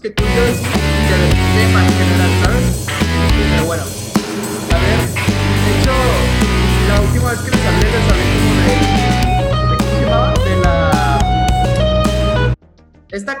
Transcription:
0.18 0.45 B1 medium
0.18 0.46 B2 medium
0.18 0.46 F#3 medium
0.18 0.46 B3 medium
0.18 kick loud
0.18 open hi-hat medium
0.47 muted overdriven electric guitar stroke medium
0.47 muted picked electric bass stroke soft
0.47 muted distorted electric guitar stroke medium
0.47 open hi-hat medium
0.73 1.28 D2 medium
0.73 1.30 D3 medium
0.73 1.30 A3 medium
0.73 1.30 D4 loud
0.73 snare loud
0.73 open hi-hat medium
1.03 open hi-hat medium
1.30 2.41 F#2 medium
1.30 2.43 F#3 medium
1.30 2.43 C#4 medium
1.30 2.44 F#4 medium
1.30 kick loud
1.30 open hi-hat medium
1.60 open hi-hat medium
1.88 snare loud
1.88 open hi-hat medium
2.16 open hi-hat medium
2.45 2.71 B1 medium
2.45 2.67 B2 medium
2.45 2.67 F#3 medium
2.45 kick medium
2.45 open hi-hat medium
2.73 open hi-hat medium
3.00 3.27 E2 loud
3.00 3.28 E3 medium
3.00 3.28 B3 medium
3.00 3.29 E4 loud
3.00 snare loud
3.00 open hi-hat medium
3.29 3.56 D2 medium
3.29 3.57 D3 medium
3.29 3.57 A3 medium
3.29 3.57 D4 loud
3.29 kick loud
3.29 open hi-hat medium
3.58 open hi-hat medium
3.86 open hi-hat medium
4.15 snare loud
4.15 open hi-hat medium
4.43 open hi-hat medium
4.71 4.97 E1 medium
4.71 4.98 E2 medium
4.71 4.98 B2 medium
4.71 4.99 E3 loud
4.71 kick loud
4.71 open hi-hat medium
4.99 muted picked electric bass stroke soft
4.99 muted distorted electric guitar stroke medium
4.99 muted overdriven electric guitar stroke medium
4.99 open hi-hat medium
5.27 5.80 G1 loud
5.27 5.83 G2 medium
5.27 5.83 D3 medium
5.27 5.84 G3 medium
5.27 snare loud
5.27 open hi-hat medium
5.56 open hi-hat medium
5.84 6.93 B1 medium
5.84 6.96 B2 medium
5.84 6.96 F#3 loud
5.84 6.96 B3 loud
5.84 kick loud
5.84 open hi-hat medium
6.13 open hi-hat medium
6.41 snare loud
6.41 open hi-hat medium
6.69 open hi-hat medium
6.97 7.23 E1 medium
6.97 7.19 E2 medium
6.97 7.20 B2 medium
6.97 kick medium
6.97 open hi-hat medium
7.25 open hi-hat medium
7.53 7.79 A1 loud
7.53 7.81 A2 medium
7.53 7.81 E3 medium
7.53 7.81 A3 loud
7.53 snare loud
7.53 open hi-hat medium
7.81 8.08 G1 medium
7.81 8.08 G2 medium
7.81 8.09 D3 medium
7.81 8.09 G3 loud
7.81 kick loud
7.81 open hi-hat medium
8.10 8.90 G1 medium
8.10 8.94 G2 medium
8.10 8.94 D3 medium
8.10 8.94 G3 loud
8.10 kick loud
8.10 open hi-hat medium
8.38 open hi-hat medium
8.67 8.94 G5 loud
8.67 snare medium
8.81 snare medium
8.93 9.20 B1 medium
8.93 9.22 B2 medium
8.93 9.22 F#3 medium
8.93 9.22 B3 loud
8.93 snare medium
8.98 9.24 F#5 medium
9.10 snare medium
9.22 9.44 B1 medium
9.22 9.39 F#5 medium
9.22 kick loud
9.22 open hi-hat medium
9.39 9.53 C#5 medium
9.51 9.72 B1 medium
9.51 9.80 D#5 medium
9.79 10.00 B1 medium
9.79 10.07 C#5 medium
9.79 snare loud
9.79 open hi-hat soft
10.08 10.29 B1 medium
10.08 10.34 D#5 medium
10.36 10.57 F#2 medium
10.36 10.94 C#5 medium
10.36 kick medium
10.36 open hi-hat soft
10.64 10.85 E2 medium
10.64 kick medium
10.92 11.13 B1 medium
10.92 11.21 G#5 loud
10.92 snare loud
10.92 open hi-hat medium
11.20 11.41 B1 medium
11.20 11.48 F#5 medium
11.20 kick medium
11.48 11.70 B1 medium
11.48 11.62 F#5 loud
11.48 kick loud
11.48 open hi-hat medium
11.63 11.80 C#5 medium
11.63 snare soft
11.77 11.98 B1 medium
11.77 12.06 D#5 medium
12.04 12.26 B1 medium
12.04 12.35 D#5 medium
12.04 snare loud
12.04 open hi-hat soft
12.33 12.54 B1 medium
12.33 12.43 B4 medium

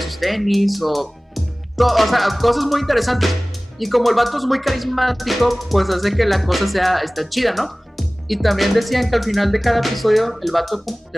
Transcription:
0.00 0.35 D2 loud
0.23 closed hi-hat medium
0.33 0.53 F3 loud
0.54 closed hi-hat medium
0.75 closed hi-hat medium
0.95 closed hi-hat medium
1.36 1.77 D2 loud
1.36 closed hi-hat medium
1.78 2.08 D2 loud
1.89 closed hi-hat medium
1.99 snare loud
1.99 clap loud
2.09 2.31 D3 loud
2.09 closed hi-hat medium
2.20 closed hi-hat medium
2.30 2.40 C2 loud
2.30 closed hi-hat medium
2.40 2.60 F1 loud
2.40 closed hi-hat medium
2.61 closed hi-hat medium
2.72 closed hi-hat medium
2.82 3.01 F1 loud
3.02 3.12 F1 loud
3.02 closed hi-hat medium
3.13 3.66 F2 loud
3.23 snare loud
3.23 clap loud
3.54 closed hi-hat medium
3.64 3.84 C3 loud
3.85 closed hi-hat medium
4.06 closed hi-hat medium
4.26 closed hi-hat medium
4.67 4.90 A1 loud
4.67 snare medium
4.67 closed hi-hat medium
4.89 5.08 C2 loud
5.09 5.39 F1 loud
5.20 closed hi-hat medium
5.30 snare loud
5.30 clap loud
5.40 5.62 F1 loud
5.40 closed hi-hat medium
5.51 closed hi-hat medium
5.61 5.71 F2 loud
5.61 closed hi-hat medium
5.71 6.04 D2 loud
5.71 closed hi-hat medium
5.92 closed hi-hat medium
6.02 6.12 D3 loud
6.02 closed hi-hat medium
6.13 6.33 D2 loud
6.33 6.43 D2 loud
6.33 closed hi-hat medium
6.44 6.97 D2 loud
6.54 snare loud
6.54 clap loud
6.85 closed hi-hat medium
6.95 7.15 F3 loud
7.16 closed hi-hat medium
7.37 closed hi-hat medium
7.57 closed hi-hat medium
7.98 8.39 D2 loud
7.98 closed hi-hat medium
8.40 8.70 D2 loud
8.51 closed hi-hat medium
8.61 snare loud
8.61 clap medium
8.71 8.93 D3 loud
8.71 closed hi-hat medium
8.82 closed hi-hat medium
8.92 9.02 C2 loud
8.92 closed hi-hat medium
9.02 9.22 C2 loud
9.02 closed hi-hat medium
9.23 closed hi-hat medium
9.34 closed hi-hat medium
9.44 9.64 C2 loud
9.64 9.74 C2 loud
9.64 closed hi-hat medium
9.75 10.28 C3 loud
9.85 snare loud
9.85 clap medium
10.16 closed hi-hat medium
10.27 10.46 G3 loud
10.47 closed hi-hat medium
10.68 closed hi-hat medium
10.88 closed hi-hat medium

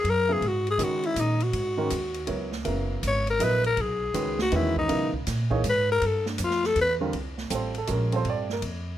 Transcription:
0.00 0.11 G#4 medium
0.04 0.41 F#2 medium
0.04 ride medium
0.10 0.34 A#4 loud
0.28 0.40 C#3 medium
0.28 0.41 F#3 medium
0.28 0.41 B3 medium
0.28 0.41 E4 medium
0.28 0.41 G#4 medium
0.33 0.49 G#4 medium
0.41 0.78 G#2 medium
0.41 ride soft
0.47 0.69 F#4 medium
0.67 0.85 G#4 loud
0.67 ride soft
0.78 1.15 C#3 medium
0.78 1.36 D#3 medium
0.78 1.36 G#3 medium
0.78 1.36 C#4 medium
0.78 1.36 F#4 medium
0.78 1.36 A#4 medium
0.78 hi-hat pedal medium
0.78 ride medium
0.83 1.08 F#4 medium
1.03 1.22 E4 loud
1.03 ride soft
1.16 1.52 A#2 medium
1.16 hi-hat pedal medium
1.16 ride medium
1.21 1.45 D#4 medium
1.40 2.30 F#4 medium
1.40 ride soft
1.53 1.90 G#2 medium
1.53 ride medium
1.77 1.89 D#3 medium
1.77 1.90 G#3 medium
1.77 1.90 C#4 medium
1.77 1.90 F#4 medium
1.77 1.90 A#4 medium
1.90 2.27 D#2 medium
1.90 hi-hat pedal medium
1.90 ride medium
2.14 ride soft
2.27 2.65 C#2 medium
2.27 2.50 F#3 medium
2.27 2.50 B3 soft
2.27 2.50 E4 soft
2.27 2.50 A#4 soft
2.27 2.50 C#5 medium
2.27 ride medium
2.52 snare soft
2.64 3.02 F#1 medium
2.64 3.22 C#3 medium
2.64 3.22 F#3 medium
2.64 3.22 B3 medium
2.64 3.22 E4 medium
2.64 3.22 A#4 medium
2.64 ride medium
3.03 3.39 G#1 medium
3.03 hi-hat pedal medium
3.03 ride medium
3.07 3.28 C#5 medium
3.27 3.45 A#4 loud
3.27 ride soft
3.40 3.76 A#1 medium
3.40 3.62 F#3 medium
3.40 3.62 B3 medium
3.40 3.62 E4 medium
3.40 3.63 A#4 medium
3.40 3.62 D#5 medium
3.40 hi-hat pedal soft
3.40 ride medium
3.44 3.66 B4 loud
3.64 3.83 A#4 medium
3.64 ride soft
3.77 4.13 B1 medium
3.77 ride medium
3.81 4.41 G#4 medium
4.14 4.51 C#2 medium
4.14 4.36 D#3 medium
4.14 4.37 G#3 medium
4.14 4.37 C#4 medium
4.14 4.37 F#4 medium
4.14 4.37 B4 medium
4.14 hi-hat pedal medium
4.14 ride medium
4.39 4.58 F#4 loud
4.39 snare medium
4.52 4.88 E2 medium
4.52 5.09 D#3 medium
4.52 5.09 G#3 medium
4.52 5.09 C#4 medium
4.52 5.09 F#4 medium
4.52 5.09 B4 medium
4.52 ride medium
4.56 4.78 E4 medium
4.76 5.12 D#4 medium
4.76 kick soft
4.88 5.26 B2 medium
4.88 5.11 C#3 medium
4.88 5.11 F#3 medium
4.88 5.11 B3 medium
4.88 5.11 E4 medium
4.88 5.11 A#4 medium
4.88 ride medium
5.14 kick soft
5.27 5.63 A#2 medium
5.27 snare soft
5.27 hi-hat pedal medium
5.27 ride medium
5.50 5.62 E3 medium
5.50 5.62 A#3 medium
5.50 5.62 D#4 medium
5.50 5.62 G#4 medium
5.50 5.63 C#5 medium
5.50 kick medium
5.64 6.00 G#2 medium
5.64 hi-hat pedal soft
5.64 ride medium
5.69 5.90 B4 loud
5.92 6.08 A#4 loud
6.02 6.38 G2 medium
6.02 ride medium
6.06 6.28 A4 medium
6.26 6.45 D4 medium
6.26 snare soft
6.38 6.75 F2 medium
6.38 hi-hat pedal medium
6.38 ride medium
6.44 6.68 F4 loud
6.50 snare soft
6.64 6.78 A4 loud
6.64 snare soft
6.76 7.12 E2 loud
6.76 ride medium
6.81 6.94 B4 loud
7.01 7.12 D3 medium
7.01 7.12 G3 medium
7.01 7.12 C4 medium
7.01 7.13 F4 medium
7.01 7.13 A#4 medium
7.13 7.49 C2 medium
7.13 ride medium
7.38 snare soft
7.50 7.87 A1 medium
7.50 7.72 G3 medium
7.50 7.73 C4 soft
7.50 7.73 F4 soft
7.50 7.73 A4 medium
7.50 hi-hat pedal medium
7.50 ride medium
7.55 7.77 C5 medium
7.74 7.89 A4 medium
7.74 ride soft
7.87 8.24 A#1 medium
7.87 8.10 G#3 medium
7.87 8.10 C#4 medium
7.87 8.10 F#4 soft
7.87 7.91 A#4 medium
7.87 hi-hat pedal medium
7.87 ride medium
7.92 8.14 A#4 medium
8.12 8.45 G3 medium
8.12 8.45 C4 medium
8.12 8.45 F4 soft
8.12 8.45 A4 medium
8.12 8.27 C5 medium
8.12 ride soft
8.25 8.61 G2 medium
8.25 ride medium
8.30 8.51 D5 medium
8.50 8.60 A#4 medium
8.50 snare soft
8.62 8.97 F2 medium
8.62 ride medium

